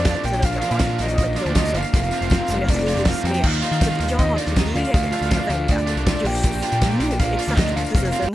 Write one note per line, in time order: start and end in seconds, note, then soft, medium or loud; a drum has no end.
0.00 0.14 F2 medium
0.00 0.21 D4 medium
0.00 1.89 F4 medium
0.00 0.22 D5 medium
0.00 0.26 D5 loud
0.00 0.22 A5 medium
0.04 0.22 D3 medium
0.04 0.25 F3 medium
0.04 0.23 A3 medium
0.04 0.23 D4 medium
0.04 0.24 F4 medium
0.04 kick loud
0.04 snare loud
0.04 closed hi-hat loud
0.04 tambourine medium
0.14 closed hi-hat medium
0.24 0.42 A#1 loud
0.24 0.41 A#2 medium
0.24 0.43 F3 medium
0.24 0.44 A#3 medium
0.24 0.44 D4 medium
0.24 0.44 G4 medium
0.24 1.91 F5 medium
0.24 0.46 G5 loud
0.24 1.91 A#5 medium
0.24 closed hi-hat medium
0.24 tambourine soft
0.33 closed hi-hat medium
0.33 tambourine medium
0.42 0.60 A#1 loud
0.42 0.79 A#2 medium
0.42 0.63 F3 loud
0.42 0.62 A#3 loud
0.42 0.60 D4 loud
0.42 1.00 F4 medium
0.42 1.00 F5 loud
0.42 kick loud
0.42 closed hi-hat loud
0.52 closed hi-hat medium
0.61 0.79 D3 medium
0.61 0.81 F3 medium
0.61 0.82 A#3 medium
0.61 0.82 D4 medium
0.61 0.80 F4 loud
0.61 closed hi-hat medium
0.61 tambourine medium
0.71 0.97 A#2 medium
0.71 closed hi-hat medium
0.79 1.00 A#2 medium
0.79 1.05 D3 medium
0.79 1.00 F3 medium
0.79 0.99 A#3 medium
0.79 0.98 D4 medium
0.79 1.05 F4 medium
0.79 kick loud
0.79 snare loud
0.79 closed hi-hat loud
0.79 tambourine medium
0.90 closed hi-hat soft
0.98 1.17 A#1 medium
0.98 1.16 A#2 medium
0.98 1.18 F3 medium
0.98 1.19 A#3 medium
0.98 1.18 D4 loud
0.98 1.35 D#4 medium
0.98 1.40 D#5 loud
0.98 closed hi-hat medium
0.98 tambourine medium
1.08 closed hi-hat medium
1.18 1.36 A#1 loud
1.18 1.37 A#2 medium
1.18 1.37 F3 medium
1.18 1.36 A#3 loud
1.18 1.34 D4 loud
1.18 kick loud
1.18 closed hi-hat loud
1.27 tambourine soft
1.36 1.54 A#2 medium
1.36 1.53 D3 medium
1.36 1.56 F3 medium
1.36 1.56 A#3 medium
1.36 1.57 D4 loud
1.36 1.56 D4 medium
1.36 1.55 F4 loud
1.36 1.59 D5 medium
1.36 closed hi-hat medium
1.36 tambourine medium
1.46 1.72 D2 medium
1.46 closed hi-hat soft
1.55 1.92 A#2 medium
1.55 1.80 D3 medium
1.55 1.76 F3 medium
1.55 1.75 A#3 medium
1.55 1.73 D4 loud
1.55 1.75 D#4 medium
1.55 1.80 F4 medium
1.55 1.75 D#5 loud
1.55 kick loud
1.55 snare loud
1.55 closed hi-hat loud
1.55 tambourine loud
1.74 1.83 G1 loud
1.74 1.93 F3 medium
1.74 1.94 A#3 medium
1.74 1.92 D4 medium
1.74 1.93 F4 medium
1.74 1.93 F5 loud
1.74 closed hi-hat medium
1.82 closed hi-hat medium
1.82 tambourine medium
1.92 2.11 F1 loud
1.92 2.30 F2 loud
1.92 2.29 C3 loud
1.92 2.13 F3 loud
1.92 2.12 A#3 loud
1.92 2.10 C4 loud
1.92 3.41 F4 medium
1.92 2.66 F4 medium
1.92 3.41 C5 medium
1.92 2.71 F5 loud
1.92 4.71 A#5 loud
1.92 kick loud
1.92 closed hi-hat loud
1.92 tambourine soft
2.02 closed hi-hat medium
2.02 tambourine soft
2.11 2.31 F3 medium
2.11 2.32 A#3 medium
2.11 2.31 C4 medium
2.11 2.31 F4 medium
2.11 closed hi-hat medium
2.11 tambourine medium
2.20 2.39 F1 medium
2.20 closed hi-hat medium
2.20 tambourine soft
2.30 2.51 C3 medium
2.30 2.51 F3 medium
2.30 2.50 A#3 medium
2.30 2.49 C4 medium
2.30 2.56 F4 medium
2.30 kick loud
2.30 snare loud
2.30 closed hi-hat loud
2.30 tambourine loud
2.48 2.67 F1 medium
2.48 2.70 F3 medium
2.48 2.69 A#3 medium
2.48 2.70 C4 medium
2.48 closed hi-hat medium
2.48 tambourine medium
2.52 2.88 F2 medium
2.52 2.68 C3 medium
2.68 2.95 F1 medium
2.68 2.88 C3 medium
2.68 2.88 F3 medium
2.68 2.86 A#3 medium
2.68 2.86 C4 loud
2.68 3.07 D4 medium
2.68 3.10 D5 loud
2.68 kick loud
2.68 closed hi-hat loud
2.68 tambourine soft
2.77 closed hi-hat medium
2.77 tambourine soft
2.86 3.26 F2 medium
2.86 3.05 C3 medium
2.86 3.06 F3 medium
2.86 3.06 A#3 loud
2.86 3.07 C4 loud
2.86 3.06 F4 loud
2.86 closed hi-hat medium
2.86 tambourine medium
2.95 3.13 F1 medium
2.95 closed hi-hat medium
2.95 tambourine soft
3.05 3.42 C3 medium
3.05 3.26 F3 medium
3.05 3.24 A#3 medium
3.05 3.23 C4 medium
3.05 3.31 F4 medium
3.05 3.26 F4 medium
3.05 3.26 F5 loud
3.05 kick loud
3.05 snare loud
3.05 closed hi-hat loud
3.05 tambourine medium
3.15 closed hi-hat medium
3.15 tambourine soft
3.24 3.42 F2 medium
3.24 3.43 F3 medium
3.24 3.42 A#3 medium
3.24 3.42 C4 medium
3.24 3.43 G4 medium
3.24 3.48 G5 loud
3.24 closed hi-hat medium
3.24 tambourine soft
3.34 closed hi-hat medium
3.34 tambourine medium
3.42 3.61 D#2 loud
3.42 3.79 D#3 medium
3.42 3.64 F3 loud
3.42 3.62 A#3 loud
3.42 3.61 D#4 loud
3.42 4.71 F4 medium
3.42 4.19 F4 medium
3.42 4.73 D#5 medium
3.42 4.19 F5 loud
3.42 kick loud
3.42 crash loud
3.53 closed hi-hat medium
3.62 3.80 D#3 medium
3.62 3.82 F3 medium
3.62 3.81 A#3 medium
3.62 3.82 D#4 medium
3.62 3.81 F4 loud
3.62 closed hi-hat medium
3.62 tambourine medium
3.71 3.98 D#3 medium
3.71 closed hi-hat medium
3.71 tambourine soft
3.81 4.00 D#3 medium
3.81 4.00 F3 medium
3.81 3.99 A#3 medium
3.81 3.98 D#4 medium
3.81 4.06 F4 medium
3.81 kick loud
3.81 snare loud
3.81 closed hi-hat loud
3.81 tambourine loud
3.99 4.17 D#2 medium
3.99 4.16 D#3 medium
3.99 4.18 F3 medium
3.99 4.18 A#3 medium
3.99 4.19 D#4 loud
3.99 closed hi-hat medium
3.99 tambourine medium
4.09 closed hi-hat medium
4.17 4.36 D#2 loud
4.17 4.36 D#3 medium
4.17 4.36 F3 medium
4.17 4.35 A#3 medium
4.17 4.34 D#4 medium
4.17 4.37 D#4 medium
4.17 4.39 D#5 loud
4.17 kick loud
4.17 closed hi-hat loud
4.28 tambourine soft
4.36 4.53 D#3 medium
4.36 4.54 F3 medium
4.36 4.55 A#3 medium
4.36 4.57 D4 medium
4.36 4.55 D#4 loud
4.36 4.56 F4 loud
4.36 4.56 D5 medium
4.36 closed hi-hat medium
4.36 tambourine medium
4.47 4.73 D#2 medium
4.47 closed hi-hat soft
4.54 4.73 D#3 medium
4.54 4.75 F3 medium
4.54 4.73 A#3 medium
4.54 4.73 D#4 loud
4.54 4.75 F4 medium
4.54 4.65 D#5 medium
4.54 kick loud
4.54 snare loud
4.54 closed hi-hat loud
4.54 tambourine medium
4.66 closed hi-hat soft
4.71 4.83 D2 medium
4.71 4.93 F3 medium
4.71 4.93 A3 medium
4.71 4.95 D4 medium
4.71 8.29 F4 medium
4.71 4.92 F4 medium
4.71 7.88 D5 medium
4.71 4.92 F5 loud
4.71 6.22 A5 medium
4.71 tambourine soft
4.76 4.92 D3 medium
4.76 closed hi-hat medium
4.85 closed hi-hat medium
4.85 tambourine medium
4.93 5.11 D2 loud
4.93 5.30 D3 medium
4.93 5.14 F3 loud
4.93 5.12 A3 loud
4.93 5.12 D4 loud
4.93 5.65 F4 medium
4.93 5.73 F5 loud
4.93 kick loud
4.93 closed hi-hat loud
5.03 closed hi-hat medium
5.12 5.29 D3 medium
5.12 5.31 F3 medium
5.12 5.31 A3 medium
5.12 5.33 D4 medium
5.12 5.31 F4 loud
5.12 closed hi-hat medium
5.12 tambourine medium
5.21 5.39 D2 medium
5.21 closed hi-hat medium
5.21 tambourine soft
5.31 5.50 D3 medium
5.31 5.50 F3 medium
5.31 5.49 A3 medium
5.31 5.49 D4 medium
5.31 5.56 F4 medium
5.31 kick loud
5.31 snare loud
5.31 closed hi-hat loud
5.31 tambourine loud
5.49 5.67 D2 loud
5.49 5.68 D3 medium
5.49 5.69 F3 medium
5.49 5.69 A3 medium
5.49 5.70 D4 medium
5.49 closed hi-hat medium
5.49 tambourine medium
5.68 5.95 D2 loud
5.68 5.88 D3 medium
5.68 5.88 F3 medium
5.68 5.86 A3 medium
5.68 6.26 D4 medium
5.68 5.86 D4 loud
5.68 6.28 D5 loud
5.68 kick loud
5.68 closed hi-hat loud
5.78 closed hi-hat medium
5.78 tambourine soft
5.87 6.05 D3 medium
5.87 6.06 F3 medium
5.87 6.06 A3 loud
5.87 6.07 D4 loud
5.87 6.06 F4 medium
5.87 closed hi-hat medium
5.87 tambourine medium
5.96 6.14 C2 medium
5.96 closed hi-hat medium
6.06 6.24 D3 medium
6.06 6.25 F3 medium
6.06 6.24 A3 medium
6.06 6.23 D4 medium
6.06 6.26 F4 medium
6.06 kick loud
6.06 snare loud
6.06 closed hi-hat loud
6.06 tambourine medium
6.16 closed hi-hat soft
6.24 6.42 A#1 loud
6.24 6.42 A#2 medium
6.24 6.44 F3 medium
6.24 6.44 A#3 medium
6.24 6.44 D4 medium
6.24 7.19 G4 loud
6.24 7.18 G5 loud
6.24 8.29 A#5 medium
6.24 closed hi-hat medium
6.24 tambourine soft
6.35 closed hi-hat medium
6.35 tambourine medium
6.43 6.61 A#1 loud
6.43 6.79 A#2 loud
6.43 6.63 F3 loud
6.43 6.62 A#3 loud
6.43 6.60 D4 loud
6.43 kick loud
6.43 closed hi-hat loud
6.53 closed hi-hat medium
6.61 6.81 D3 medium
6.61 6.80 F3 medium
6.61 6.81 A#3 medium
6.61 6.81 D4 medium
6.61 6.81 F4 loud
6.61 closed hi-hat medium
6.61 tambourine medium
6.72 6.98 A#2 medium
6.72 closed hi-hat medium
6.72 tambourine soft
6.80 7.00 A#2 medium
6.80 7.06 D3 medium
6.80 7.00 F3 medium
6.80 7.00 A#3 medium
6.80 6.98 D4 medium
6.80 7.06 F4 medium
6.80 kick loud
6.80 snare loud
6.80 closed hi-hat loud
6.80 tambourine loud
6.91 closed hi-hat medium
6.99 7.17 A#1 medium
6.99 7.16 A#2 medium
6.99 7.18 F3 medium
6.99 7.19 A#3 loud
6.99 7.18 D4 loud
6.99 closed hi-hat medium
6.99 tambourine medium
7.11 closed hi-hat medium
7.17 7.37 A#1 loud
7.17 7.38 A#2 medium
7.17 7.38 F3 medium
7.17 7.37 A#3 medium
7.17 7.36 D4 medium
7.17 7.54 F4 medium
7.17 7.58 F5 loud
7.17 kick loud
7.17 closed hi-hat loud
7.29 tambourine soft
7.37 7.54 A#2 medium
7.37 7.55 D3 medium
7.37 7.56 F3 medium
7.37 7.57 A#3 loud
7.37 7.57 D4 loud
7.37 7.56 F4 loud
7.37 closed hi-hat medium
7.37 tambourine medium
7.48 7.73 D2 medium
7.48 closed hi-hat medium
7.55 7.92 A#2 medium
7.55 7.80 D3 medium
7.55 7.77 F3 medium
7.55 7.76 A#3 medium
7.55 7.73 D4 loud
7.55 7.75 D#4 medium
7.55 7.81 F4 medium
7.55 7.75 D#5 medium
7.55 kick loud
7.55 snare loud
7.55 closed hi-hat loud
7.55 tambourine loud
7.69 closed hi-hat soft
7.75 7.84 D2 loud
7.75 7.94 F3 medium
7.75 7.95 A#3 medium
7.75 7.92 D4 medium
7.75 8.29 F4 medium
7.75 8.29 F5 loud
7.75 closed hi-hat medium
7.75 tambourine soft
7.85 closed hi-hat medium
7.85 tambourine medium
7.93 8.11 F1 loud
7.93 8.29 F2 medium
7.93 8.29 C3 loud
7.93 8.13 F3 loud
7.93 8.12 A#3 loud
7.93 8.11 C4 loud
7.93 8.29 C5 medium
7.93 kick loud
7.93 closed hi-hat loud
8.05 closed hi-hat medium
8.12 8.29 F3 medium
8.12 8.29 A#3 medium
8.12 8.29 C4 medium
8.12 8.29 F4 medium
8.12 closed hi-hat medium
8.12 tambourine medium
8.22 8.29 F1 medium
8.22 closed hi-hat medium